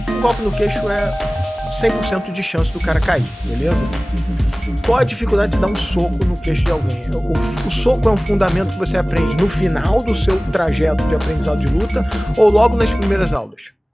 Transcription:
Already playing: wobble bass F1, analog synth pad F5, riser
0.08 synth stab A3 F4 D#5, fm electric piano D#5, kick, snare, open hi-hat
0.22 fm electric piano G5, closed hi-hat
0.30 clap, closed hi-hat
0.45 wobble bass F1
0.53 fm electric piano D#5, open hi-hat
0.67 fm electric piano G5, closed hi-hat
0.76 fm electric piano D#5, kick, snare, closed hi-hat, noise sweep
0.90 fm electric piano G5
0.98 wobble bass F1, fm electric piano D#5, open hi-hat, claves
1.13 fm electric piano G5
1.21 wobble bass F1, fm electric piano D#5, clap, closed hi-hat
1.36 wobble bass F2, fm electric piano G5
1.44 fm electric piano D#5, open hi-hat
1.58 wobble bass F1, fm electric piano G5, kick, closed hi-hat
1.67 fm electric piano D#5, closed hi-hat
1.81 fm electric piano G5, open hi-hat
1.89 synth stab A3 F4 D#5, fm electric piano D#5, kick, snare, open hi-hat
2.04 wobble bass C2, fm electric piano G5, clap, closed hi-hat, claves
2.58 analog synth pad F5, kick, snare, closed hi-hat, crash, downlifter, maracas
2.73 maracas
2.80 wobble bass A#1, open hi-hat, claves, maracas
2.95 kick, maracas
3.03 wobble bass A#1, clap, closed hi-hat, maracas
3.17 wobble bass A#2, maracas
3.25 open hi-hat, maracas
3.40 wobble bass A#1, maracas
3.48 closed hi-hat, maracas
3.71 synth stab A3 D4 C5, kick, snare, open hi-hat, maracas
3.85 closed hi-hat, maracas
3.94 clap, closed hi-hat, maracas
4.08 wobble bass A#1, maracas
4.17 open hi-hat, maracas
4.31 closed hi-hat, maracas
4.39 kick, snare, closed hi-hat, maracas
4.54 clap, maracas
4.62 wobble bass A#1, open hi-hat, claves, maracas
4.77 maracas
4.84 wobble bass A#1, clap, closed hi-hat, maracas
4.99 wobble bass A#2, maracas
5.08 open hi-hat, maracas
5.22 wobble bass A#1, maracas
5.30 closed hi-hat, maracas
5.45 open hi-hat
5.53 synth stab A3 D4 C5, kick, snare, open hi-hat, maracas
5.68 closed hi-hat, claves, maracas
5.76 clap, closed hi-hat, maracas
5.90 wobble bass A#1, maracas
5.99 open hi-hat, maracas
6.13 closed hi-hat, maracas
6.21 kick, snare, closed hi-hat, maracas
6.36 maracas
6.44 wobble bass G1, open hi-hat, claves, maracas
6.58 kick, maracas
6.67 wobble bass G1, clap, closed hi-hat, maracas
6.81 wobble bass G2, maracas
6.90 open hi-hat, maracas
7.03 wobble bass G1, maracas
7.12 closed hi-hat, maracas
7.35 synth stab A3 F4 A#4, kick, snare, open hi-hat, maracas
7.49 closed hi-hat, maracas
7.58 clap, closed hi-hat, maracas
7.72 wobble bass G1, maracas
7.80 open hi-hat, maracas
7.95 closed hi-hat, maracas
8.03 kick, snare, closed hi-hat, maracas
8.18 clap, maracas
8.26 wobble bass G1, open hi-hat, claves, maracas
8.40 maracas
8.48 wobble bass G1, clap, closed hi-hat, maracas
8.63 wobble bass G2, maracas
8.71 open hi-hat, maracas
8.85 wobble bass G1, maracas
8.94 closed hi-hat, maracas
9.08 open hi-hat
9.17 synth stab A3 F4 A#4, kick, snare, open hi-hat, maracas
9.31 closed hi-hat, claves, maracas
9.40 clap, closed hi-hat, maracas
9.54 wobble bass G1, maracas
9.62 open hi-hat, maracas
9.76 closed hi-hat, maracas
9.85 kick, snare, closed hi-hat, maracas
9.99 maracas
10.08 wobble bass C2, open hi-hat, claves, maracas
10.22 kick, maracas
10.30 wobble bass C2, clap, closed hi-hat, maracas
10.44 wobble bass G1, maracas
10.53 open hi-hat, maracas
10.67 wobble bass C2, maracas
10.75 closed hi-hat, maracas
10.99 synth stab A#3 D#4 C5, kick, snare, open hi-hat, maracas
11.13 closed hi-hat, maracas
11.21 clap, closed hi-hat, maracas
11.35 wobble bass C2, maracas
11.43 open hi-hat, maracas
11.58 closed hi-hat, maracas
11.67 kick, snare, closed hi-hat, maracas
11.81 clap, maracas
11.89 wobble bass C2, open hi-hat, claves, maracas
12.04 maracas
12.12 wobble bass C2, clap, closed hi-hat, maracas
12.26 wobble bass G1, maracas
12.34 open hi-hat, maracas
12.49 wobble bass C2, maracas
12.58 closed hi-hat, maracas
12.72 open hi-hat
12.80 synth stab A#3 D#4 C5, kick, snare, open hi-hat, maracas
12.94 closed hi-hat, claves, maracas
13.03 clap, closed hi-hat, maracas
13.17 wobble bass F1, maracas
13.26 open hi-hat, maracas

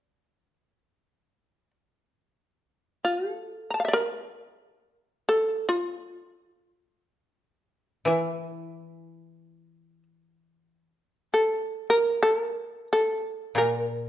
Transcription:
Already playing: shamisen D5
3.05 shamisen F4
3.32 shamisen A4
3.71 shamisen A5 A#5
3.80 shamisen F5
3.85 shamisen D5 E5
3.93 shamisen A#4
5.29 shamisen A4
5.69 shamisen F4
8.05 koto E3, shamisen E4
11.34 shamisen A4
11.90 shamisen A#4
12.23 shamisen A4
12.39 shamisen A#4
12.93 shamisen A4
13.55 koto A#2, shamisen A#4

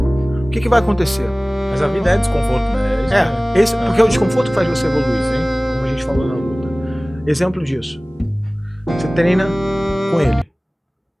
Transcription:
Already playing: grand piano G3 A#3
0.00 upright bass C2, grand piano D4 D#4
0.05 grand piano F4
0.70 tenor saxophone F3
1.01 tenor saxophone F#3 G3
2.02 upright bass G1, tenor saxophone A3
2.08 tenor saxophone A#3
2.74 tenor saxophone C4
3.07 upright bass A1, tenor saxophone A#3
4.09 upright bass A#1, grand piano G#3 A#3 C4
4.13 grand piano C#3 F4, tenor saxophone C4
6.11 upright bass D#2, grand piano G3 A#3
6.17 grand piano C#3 C4
6.22 grand piano F4
8.20 upright bass G#1
8.87 grand piano A#2 D#3 C4 D#4 G4, tenor saxophone F3
9.24 tenor saxophone G3
9.88 muted upright bass stroke
10.23 upright bass C2, tenor saxophone A#3, grand piano D4

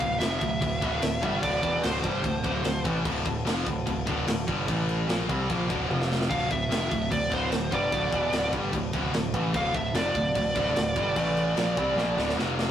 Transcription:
Already playing: string section F3 D4 A4, lead electric guitar F5
0.00 picked electric bass D1, distorted electric guitar D2 A2, kick, crash
0.19 picked electric bass F1, distorted electric guitar F2 C3 F3, lead electric guitar E5, snare, crash
0.41 picked electric bass D1, distorted electric guitar D2 A2, kick, crash
0.61 picked electric bass D1, distorted electric guitar D2 A2, kick, crash
0.81 picked electric bass D1, distorted electric guitar D2 A2 D3, kick, crash
1.02 picked electric bass D1, distorted electric guitar D2 A2, snare, crash
1.21 picked electric bass G1, distorted electric guitar G2 D3 G3, kick, crash
1.42 picked electric bass D1, distorted electric guitar D2 A2 D3, lead electric guitar D5, kick, crash
1.62 picked electric bass E1, distorted electric guitar E2 B2 E3, kick, crash
1.83 picked electric bass D1, distorted electric guitar D2 A2 D3, lead electric guitar C5, snare, crash
2.03 picked electric bass G1, distorted electric guitar G2 D3 G3, kick, crash
2.24 picked electric bass D1, distorted electric guitar D2 A2, string section C4, kick, crash
2.44 picked electric bass D1, distorted electric guitar D2 A2 D3, kick, crash
2.64 picked electric bass D1, distorted electric guitar D2 A2, snare, crash
2.85 picked electric bass A1, distorted electric guitar A2 E3 A3, kick, crash
3.04 picked electric bass D1, distorted electric guitar D2 A2 D3, kick, crash
3.25 picked electric bass D1, distorted electric guitar D2 A2, kick, crash
3.45 picked electric bass F1, distorted electric guitar F2 C3 F3, snare, crash
3.66 picked electric bass D1, distorted electric guitar D2 A2, kick, crash
3.86 picked electric bass D1, distorted electric guitar D2 A2, kick, crash
4.06 picked electric bass D1, distorted electric guitar D2 A2 D3, kick, crash
4.27 picked electric bass D1, distorted electric guitar D2 A2, snare, crash
4.47 picked electric bass G1, distorted electric guitar G2 D3 G3, kick, crash
4.67 picked electric bass A1, distorted electric guitar A2 E3 A3, string section E3 A3, kick, crash
4.89 crash
5.08 picked electric bass A#1, distorted electric guitar A#2 F3 A#3, string section F3 D4 A4, snare, crash
5.29 picked electric bass C2, distorted electric guitar C3 G3 C4, kick, crash
5.49 picked electric bass A#1, distorted electric guitar A#2 F3 A#3, kick, crash
5.68 picked electric bass D1, distorted electric guitar D2 A2 D3, kick, crash
5.89 picked electric bass F1, distorted electric guitar F2 C3 F3, string section C4 C5, high tom
6.02 snare
6.12 snare
6.21 snare
6.29 picked electric bass D1, distorted electric guitar D2 A2 D3, string section D4 A4, lead electric guitar F5, kick, crash
6.51 picked electric bass D1, distorted electric guitar D2 A2, lead electric guitar E5, kick, crash
6.69 picked electric bass F1, distorted electric guitar F2 C3 F3, snare, crash
6.90 picked electric bass D1, distorted electric guitar D2 A2, kick, crash
7.10 picked electric bass D1, distorted electric guitar D2 A2, lead electric guitar D5, kick, crash
7.30 picked electric bass D1, distorted electric guitar D2 A2 D3, lead electric guitar C5, kick, crash
7.52 picked electric bass D1, distorted electric guitar D2 A2, snare, crash
7.71 picked electric bass G1, distorted electric guitar G2 D3 G3, lead electric guitar D5, kick, crash
7.91 picked electric bass D1, distorted electric guitar D2 A2 D3, kick, crash
8.12 picked electric bass E1, distorted electric guitar E2 B2 E3, kick, crash
8.32 picked electric bass D1, distorted electric guitar D2 A2 D3, snare, crash
8.52 picked electric bass G1, distorted electric guitar G2 D3 G3, kick, crash
8.73 picked electric bass D1, distorted electric guitar D2 A2, kick, crash
8.93 picked electric bass D1, distorted electric guitar D2 A2 D3, kick, crash
9.13 picked electric bass D1, distorted electric guitar D2 A2, snare, crash
9.34 picked electric bass A1, distorted electric guitar A2 E3 A3, kick, crash
9.54 picked electric bass D1, distorted electric guitar D2 A2 D3, lead electric guitar F5, kick, crash
9.74 picked electric bass D1, distorted electric guitar D2 A2, lead electric guitar E5, kick, crash
9.93 picked electric bass F1, distorted electric guitar F2 C3 F3, lead electric guitar D5, snare, crash
10.15 picked electric bass D1, distorted electric guitar D2 A2, kick, crash
10.35 picked electric bass D1, distorted electric guitar D2 A2, kick, crash
10.55 picked electric bass D1, distorted electric guitar D2 A2 D3, kick, crash
10.76 picked electric bass D1, distorted electric guitar D2 A2, snare, crash
10.96 picked electric bass G1, distorted electric guitar G2 D3 G3, kick, crash
11.16 picked electric bass A1, distorted electric guitar A2 E3 A3, string section E3 A3, kick, crash
11.37 crash
11.56 picked electric bass A#1, distorted electric guitar A#2 F3 A#3, string section F3 D4, snare, crash
11.76 picked electric bass C2, distorted electric guitar C3 G3 C4, kick, crash
11.96 picked electric bass A#1, distorted electric guitar A#2 F3 A#3, snare
12.16 picked electric bass D1, distorted electric guitar D2 A2 D3, snare
12.29 snare
12.37 picked electric bass F1, distorted electric guitar F2 C3 F3, string section C4 C5, snare
12.59 snare

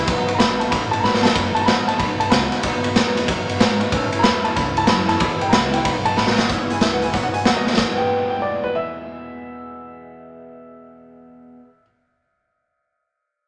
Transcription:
0.07 upright bass B1, steel-string acoustic guitar B2 F#3 B3 D#4 F#4, kick, ride
0.28 steel-string acoustic guitar B3 D#4 F#4, ride
0.35 upright piano A#5 B5
0.39 upright bass A#1, steel-string acoustic guitar B2 F#3 B3 D#4 F#4, snare, ride
0.60 steel-string acoustic guitar B3 D#4 F#4, upright piano A5, ride
0.71 upright bass A1, steel-string acoustic guitar F#3 B3 D#4 F#4, upright piano B5, kick, snare, ride
0.91 steel-string acoustic guitar B3 D#4 F#4, upright piano A5, ride
1.00 upright bass G#1, steel-string acoustic guitar B2, upright piano A#5 B5
1.04 steel-string acoustic guitar F#3 B3 D#4 F#4, snare
1.15 snare
1.23 steel-string acoustic guitar D#4 F#4, upright piano A5, snare
1.28 steel-string acoustic guitar B3
1.35 upright bass F#1, steel-string acoustic guitar B2 F#3 B3 D#4 F#4, upright piano B5, kick, ride
1.55 steel-string acoustic guitar D#4 F#4, upright piano A5, muted upright bass stroke, ride
1.60 steel-string acoustic guitar B3, upright piano A#5
1.66 upright bass A1, steel-string acoustic guitar B2 F#3 B3 D#4 F#4, upright piano B5, snare, ride
1.87 steel-string acoustic guitar B3 D#4 F#4, upright piano A5, ride
1.98 upright bass B1, steel-string acoustic guitar F#3 B3 D#4 F#4, upright piano B5, kick, ride
2.19 steel-string acoustic guitar B3 D#4 F#4, upright piano A5, ride
2.30 upright bass C#2, steel-string acoustic guitar B2 F#3 B3 D#4 F#4, upright piano B5, snare, ride
2.51 steel-string acoustic guitar B3 D#4 F#4, muted upright bass stroke, snare, ride
2.63 upright bass D#2, steel-string acoustic guitar B2 F#3 B3 D#4 F#4, kick, ride
2.84 steel-string acoustic guitar B3 D#4 F#4, ride
2.95 upright bass E2, steel-string acoustic guitar B2 F#3 B3 D#4 F#4, snare, ride
3.16 steel-string acoustic guitar B3 D#4 F#4, snare, ride
3.27 upright bass F#2, steel-string acoustic guitar F#3 B3 D#4 F#4, kick, ride
3.47 steel-string acoustic guitar B3 D#4 F#4, ride
3.59 upright bass G#2, steel-string acoustic guitar B2 F#3 B3 D#4 F#4, snare, ride
3.80 steel-string acoustic guitar B3 D#4 F#4, ride
3.92 steel-string acoustic guitar A2 E3 A3 C#4 E4, upright bass A2, kick, ride
4.12 steel-string acoustic guitar A3 C#4 E4, ride
4.19 steel-string acoustic guitar A2, upright piano A#5 B5
4.24 upright bass E2, steel-string acoustic guitar E3 A3 C#4 E4, snare, ride
4.44 steel-string acoustic guitar A3 C#4 E4, upright piano A5, ride
4.55 upright bass C#2, steel-string acoustic guitar E3 A3 C#4 E4, upright piano B5, kick, snare, ride
4.77 steel-string acoustic guitar A3 C#4 E4, upright piano A5, ride
4.84 upright bass F#2, steel-string acoustic guitar A2 E3, upright piano A#5, snare, ride
4.88 steel-string acoustic guitar A3 C#4 E4, upright piano B5
5.07 steel-string acoustic guitar A3 C#4 E4, upright piano A5, snare, ride
5.19 steel-string acoustic guitar E2 B2 E3 G#3 B3 E4, upright bass E2, upright piano B5, kick, ride
5.41 steel-string acoustic guitar E3 G#3 B3 E4, upright piano G5, ride
5.49 steel-string acoustic guitar E2, upright piano A#5, snare, ride
5.53 upright bass C#2, steel-string acoustic guitar B2 E3 G#3 B3 E4, upright piano B5
5.73 steel-string acoustic guitar E3 G#3 B3 E4, upright piano G5, ride
5.84 upright bass B1, steel-string acoustic guitar F#3 B3 D#4 F#4, upright piano B5, kick, ride
6.05 steel-string acoustic guitar B3 D#4 F#4, upright piano A5, ride
6.16 upright bass A1, steel-string acoustic guitar B2 F#3 B3 D#4 F#4, upright piano B5, snare
6.27 snare
6.37 steel-string acoustic guitar B3 D#4 F#4, snare
6.49 steel-string acoustic guitar E2 B2 E3 B3 E4 G#4, upright bass E2, kick, closed hi-hat
6.69 steel-string acoustic guitar E3 B3 E4 G#4, upright piano G#5, closed hi-hat
6.81 upright bass C#2, steel-string acoustic guitar E2 B2 E3 B3 E4 G#4, upright piano E5, snare, closed hi-hat
6.93 upright piano F#5
7.01 steel-string acoustic guitar E3 B3 E4 G#4, upright piano G#5, closed hi-hat
7.13 upright bass B1, steel-string acoustic guitar F#3 B3 D#4, upright piano F#5, kick, closed hi-hat
7.17 steel-string acoustic guitar F#4
7.23 upright piano F#5
7.33 steel-string acoustic guitar B3 D#4 F#4, upright piano G#5, muted upright bass stroke, closed hi-hat
7.45 upright bass D#2, steel-string acoustic guitar B2 F#3 B3 D#4 F#4, upright piano F#5, snare, closed hi-hat
7.56 upright piano D#5
7.66 steel-string acoustic guitar B3 D#4 F#4, snare
7.73 steel-string acoustic guitar E2, snare
7.77 upright bass E2, steel-string acoustic guitar B2 E3, kick, snare
7.83 steel-string acoustic guitar G#3 B3
7.88 steel-string acoustic guitar G#4
7.93 upright piano F#5
7.97 upright piano G5
8.30 upright piano G5
8.42 upright piano D5
8.64 upright piano B4
8.75 upright piano E5

